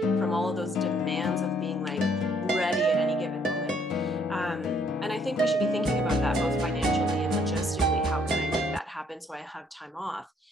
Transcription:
Already playing: A4
0.02 A2 G3 C4 D#4
0.75 F#3 C4 D#4
0.99 D3
1.24 F#3 C4 D#4
1.97 G2 F3 A#3 D4
2.01 D5
2.21 F3 A#3 D4
2.49 F5
2.72 D#5
2.93 D3 F3 A#3
3.23 D5
3.45 D5
3.69 C#5
3.90 F#2 E3 A#3 D#4
4.64 E3 A#3 D#4
4.88 C#3
5.36 A#2 E3 A#3 D#4 D#5
5.60 G#3 C#4 D#4
5.85 B1 B2 D#3 B3 D#4 G#4 F#5, kick, snare, shaker
6.09 B1 G#3 C#4 D#4, cross-stick, snare, shaker
6.34 C#3 F5, snare, shaker
6.58 kick, snare, shaker
6.82 F#2 D#3 F#3 G#3 C#4 D#4 F#5, kick, cross-stick, snare, shaker
7.07 snare, shaker
7.30 G#3 C#4 D#4, snare, shaker
7.55 kick, snare, shaker
7.79 D#2 D#3 C#4 F4 G4 C5 G5, kick, cross-stick, snare, shaker
8.03 D#2, snare, shaker
8.28 C#3 F5, snare, shaker
8.52 C#3 C#4 G4 C5 F5, kick, cross-stick, snare, shaker
8.76 A#1 A#2, kick, snare, shaker

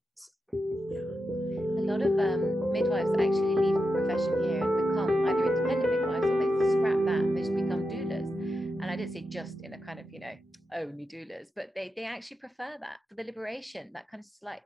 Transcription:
0.53 E3 G3 B3 G4
0.71 A4
0.91 B4
1.10 C5
1.29 B4
1.57 A4
2.05 G4
2.23 A4
2.42 B4
2.62 C5
2.81 B4
3.00 A4
3.19 G4
3.57 C4 G4
3.76 A4
3.95 B4
4.13 C5
4.33 B4
4.61 A4
5.08 B3 G4 A4
5.28 A4
5.46 B4
5.65 C5
5.84 B4
6.03 A4
6.23 G4
6.60 E3 G3 B3 G4

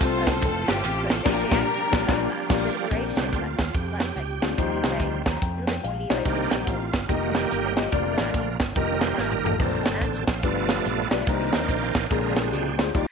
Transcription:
Already playing: A3 C4 F4
0.00 C2 C4 F4 A4 C5, kick, clap, ride, tambourine
0.27 kick, snare, ride, tambourine
0.42 F1 C4 F4 A4, kick, clap, ride, tambourine
0.68 G1 C4 G4, snare, ride, tambourine
0.84 A1, clap, ride, tambourine
1.10 A4, snare, ride, tambourine
1.25 A#1 A#2 F3 G3 A#3 D4 F4 G4 A#4, kick, snare, crash
1.51 A#1 A#2 G3 A#3 D4 F4 A#4, kick, snare
1.92 A#1 G3 A#3 D4 F4, kick, snare
2.08 A#1 G3 A#3 D4 F4, kick, snare
2.49 A#1 G3 A#3 D4 F4, kick, snare, crash
2.90 A#1 A#2 G3 C4 D4 G4 A4, kick, closed hi-hat
2.96 A#4
3.16 C2 D3 G3 C4, snare, closed hi-hat
3.33 D2 F4, kick, closed hi-hat
3.58 D#2, kick, snare, closed hi-hat
3.74 F2 G4, kick, closed hi-hat
4.00 G4, snare, closed hi-hat
4.16 C#2, closed hi-hat
4.42 D2 G3 C4 D4 F4, snare, closed hi-hat
4.57 D#2 D#3 F3 G3 C4 D#4 F4 C5, kick, closed hi-hat
4.63 G3
4.84 C2, snare, closed hi-hat
5.00 D2, kick, closed hi-hat
5.25 D#2 F3 G3 C4 A#5, kick, snare, closed hi-hat
5.42 F2 G5, kick, closed hi-hat
5.67 G5, snare, closed hi-hat
5.83 A#1 F5, closed hi-hat
6.10 B1 G3 D#4 F4 C5 D5, snare, closed hi-hat
6.25 C2 C3 D#3 A#3 D4 D#4 G4 C5, kick, closed hi-hat
6.51 A#1, snare, closed hi-hat
6.67 A1 F4, kick, closed hi-hat
6.93 G1, kick, snare, closed hi-hat
7.08 F1 D#3 G3 A#3 D#4 F4 G4 D#5, kick, closed hi-hat
7.23 F#4
7.35 G4, snare, closed hi-hat
7.51 G1, closed hi-hat
7.76 A#3 F4 G4 D#5, snare, closed hi-hat
7.92 F1 D3 F3 A#3 D4 F4 D5, kick, closed hi-hat
8.18 A1, snare, closed hi-hat
8.34 A#1, kick, closed hi-hat
8.60 G1, kick, snare, closed hi-hat
8.75 F1 D#3 G3 A#3 F4 G4 A#4 D#5, kick, closed hi-hat
9.01 C5, snare, closed hi-hat
9.18 G#1 A#4, snare
9.32 mid tom
9.44 A1 A#3 F4 G4 A4 A#4, floor tom
9.59 A#1 A#2 D3 A#3 C4 D4 A4 B4, kick, splash
9.64 C5
9.86 G1, snare, closed hi-hat
10.01 A1, kick, closed hi-hat
10.27 A#1 C5, kick, snare, closed hi-hat
10.39 F5, closed hi-hat
10.43 G1 G2 F3 G3 A3 B3 D4 F4 B4 D5, kick
10.69 snare, closed hi-hat
10.85 A#1, closed hi-hat
11.11 B1 G3 D4 F4 B4 D5, snare, closed hi-hat
11.26 C2 C3 D#3 A#3 D4 D#4 C5 D5, kick, closed hi-hat
11.53 D#2 C5, snare, closed hi-hat
11.69 A#1, kick, closed hi-hat
11.95 A1, kick, snare, closed hi-hat
12.10 A#1 A#2 D3 G#3 C4 C#4 F4 A#4, kick, closed hi-hat
12.16 D4
12.37 snare, closed hi-hat
12.47 F#4
12.53 C#2 G4, closed hi-hat
12.78 D2 G#3 D4 F4 C5, snare, closed hi-hat
12.94 D#2 D#3 F3 G3 D#4 F4 D5, kick, closed hi-hat

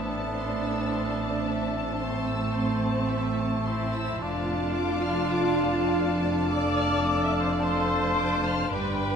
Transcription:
Already playing: A1 A2 A3 B3 C4 D4 C5 D5 E5 A5
0.11 A5
0.37 C6
0.65 E6
0.92 C6
1.19 A5
1.47 E5
1.75 A5
1.99 C4 C5 C6
2.03 A3
2.27 E6
2.53 C6
2.79 A5
3.08 E5
3.38 A5
3.64 C4 E4 E5 C6
3.92 E6
4.20 F1 F2 A3 D4 F4 D5 F5 A5
4.47 A5
4.76 D6
5.03 F6
5.31 D6
5.60 A5
5.89 F5
6.19 A5
6.46 A4 D5 D6
6.78 F6
7.06 D6
7.25 E5
7.32 D5 A5
7.41 C5
7.50 D5
7.58 A4 C5 F5 C6
7.88 A5
8.17 D6
8.44 F6
8.71 G1 G2 G3 D4 G4 B4 D5 G5 B5
9.01 G5

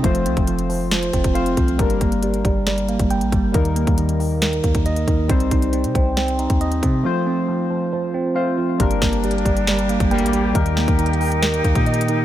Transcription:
0.02 F1 F3 A3 C4 F4 C5, kick, closed hi-hat
0.15 closed hi-hat
0.26 C2 C4, closed hi-hat
0.37 F1, kick, closed hi-hat
0.47 F3, closed hi-hat
0.59 closed hi-hat
0.70 F3, open hi-hat
0.91 F3, snare, closed hi-hat
1.03 closed hi-hat
1.13 F1 C4, kick, closed hi-hat
1.24 kick, closed hi-hat
1.34 A3 C4 F4 C5 F5, closed hi-hat
1.46 closed hi-hat
1.57 C2 F3, kick, closed hi-hat
1.68 closed hi-hat
1.78 G1 G3 A#3 D4 A#4, kick, closed hi-hat
1.90 closed hi-hat
2.01 G1 A#3, kick, closed hi-hat
2.12 closed hi-hat
2.23 G3, closed hi-hat
2.34 closed hi-hat
2.45 G1 G3, kick, closed hi-hat
2.67 G3, snare, closed hi-hat
2.78 closed hi-hat
2.89 A#3, closed hi-hat
2.99 G1, kick, closed hi-hat
3.10 G5, closed hi-hat
3.21 A1, closed hi-hat
3.32 G1 G3, kick, closed hi-hat
3.52 D#2 D#3 G3 A#3 D#4 A#4, kick, closed hi-hat
3.65 closed hi-hat
3.76 A#3, closed hi-hat
3.87 D#2, kick, closed hi-hat
3.98 D#3, closed hi-hat
4.09 closed hi-hat
4.20 D#3, open hi-hat
4.42 D#3, snare, closed hi-hat
4.53 closed hi-hat
4.63 D#2 A#3, kick, closed hi-hat
4.75 kick, closed hi-hat
4.86 D#5, closed hi-hat
4.96 closed hi-hat
5.08 D#2 D#3, kick, closed hi-hat
5.28 C2 G3 C4 D#4 C5, kick, closed hi-hat
5.40 closed hi-hat
5.51 C2 D#4, kick, closed hi-hat
5.62 closed hi-hat
5.73 C4, closed hi-hat
5.84 C3, closed hi-hat
5.95 C2 C4, kick, closed hi-hat
6.17 C4, snare, closed hi-hat
6.28 closed hi-hat
6.39 D#4, closed hi-hat
6.50 D#2, kick, closed hi-hat
6.61 D#5, closed hi-hat
6.72 closed hi-hat
6.83 C3 C4, kick, closed hi-hat
7.03 F3 A3 C4 F4 C5
7.26 C4
7.48 F3
7.70 F3
7.93 F3
8.14 C4
8.34 A3 C4 F4 C5 F5
8.58 F3
8.78 G1 G3 A#3 D4 G4 A#4 G5, kick, closed hi-hat
8.91 closed hi-hat
9.02 G1 A#3, kick, snare
9.13 closed hi-hat
9.24 G3, closed hi-hat
9.31 closed hi-hat
9.38 closed hi-hat
9.45 G1 G3, kick, closed hi-hat
9.57 closed hi-hat
9.67 G3, snare, closed hi-hat
9.79 closed hi-hat
9.89 A#3, closed hi-hat
10.00 G1, kick, closed hi-hat
10.11 D2 G3 A#3 G5, closed hi-hat
10.19 A1, closed hi-hat
10.26 closed hi-hat
10.33 G3, closed hi-hat
10.53 D#2 D#3 G3 A#3 D#4 A#4, kick, closed hi-hat
10.66 closed hi-hat
10.77 A#3, snare
10.88 D#2, kick, closed hi-hat
10.98 D#3, closed hi-hat
11.06 closed hi-hat
11.13 closed hi-hat
11.21 D#3, open hi-hat
11.32 closed hi-hat
11.43 D#3, snare, closed hi-hat
11.54 closed hi-hat
11.64 D#2 A#3, kick, closed hi-hat
11.75 A#2, kick, closed hi-hat
11.86 D#5, closed hi-hat
11.94 closed hi-hat
12.01 closed hi-hat
12.08 D#3, closed hi-hat

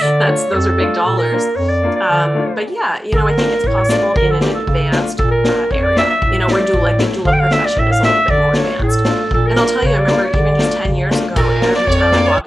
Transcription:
0.01 D3 D5
0.27 A3 D4 F4 C#5
0.52 F2 A4
0.80 A3 D4 F4
1.05 A#2 A4
1.18 A#4
1.31 A#3 D4 F4
1.56 F2 C#5
1.69 D5
1.83 A#3 D4 F4
1.95 D5
2.08 D3
2.35 A3 D4 F4
3.12 D3 A4 A#4, kick
3.23 A4
3.29 A#4
3.37 A3 D4 F4, snare
3.50 snare
3.63 A2 C#5, kick
3.79 D5
3.89 A3 D4 F4, snare
4.15 D3 A#4, kick
4.30 A4
4.41 A3 D4 F4 G4, snare
4.54 A4
4.67 C#3, kick
4.92 A3 D4 F4, snare
5.18 A#2 A4, kick
5.31 A#4
5.44 A#3 D4 F4, snare
5.70 F2 C#5, kick
5.84 D5
5.96 A#3 D4 F4 E5, snare
6.00 D5
6.05 E5
6.09 E5, snare
6.22 A2, kick
6.42 E5
6.48 A3 C#4 E4 D5, snare
6.73 A2, kick
6.99 A3 C#4 E4, snare
7.12 snare
7.25 D3 F5, kick
7.33 G5
7.40 F5
7.51 A3 D4 F4 E5, snare
7.65 D5
7.77 A2 E5, kick
7.92 F5
8.03 A3 D4 F4 E5, snare
8.28 D3 D5, kick
8.53 A3 D4 F4 C#5, snare
8.66 snare
8.79 A2 A4, kick
9.05 A3 D4 F4, snare
9.30 A#2 A4, kick
9.47 A#4
9.56 A#3 D4 F4, snare
9.82 C#3, kick
9.86 C#5
9.99 D5
10.08 A#3 D4 F4, snare
10.24 D5
10.33 D3, kick
10.59 A3 D4 F4, snare
10.85 C#3, kick
11.11 A3 D4 F4, snare
11.35 A#2 A4 A#4, kick, crash
11.43 A#4
11.49 A#4
11.62 A#3 D4 F4, snare
11.74 D5, snare
11.87 F2 C#5, kick
12.00 D5
12.12 A#3 D4 F4, snare
12.25 C#5, snare
12.38 G2, kick

